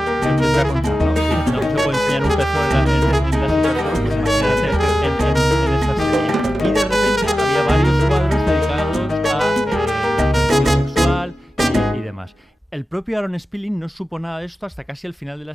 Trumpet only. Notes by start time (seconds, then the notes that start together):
Already playing: G4
0.40 A#4
0.65 G#4
0.75 E4
0.86 D#4
1.78 C#5
1.93 B4
2.19 A#4
2.29 G#4
2.40 G4
2.86 A#4
3.13 G#4
3.23 E4
3.33 D#4
4.26 C#5
4.42 B4
4.68 A#4
4.79 G#4
5.04 G4
5.21 G#4
5.35 A#4
5.67 G#4
5.99 G4
6.75 C#5
6.91 B4
7.17 A#4
7.27 G#4
7.37 G4
7.68 G#4
7.83 A#4
8.09 G#4
8.19 E4
8.30 D#4
9.24 C#5
9.39 B4
9.66 A#4
9.76 G#4
9.87 G4
10.34 A#4
10.51 G#4
10.66 G#4
10.97 G#4
11.60 G4
11.75 G#4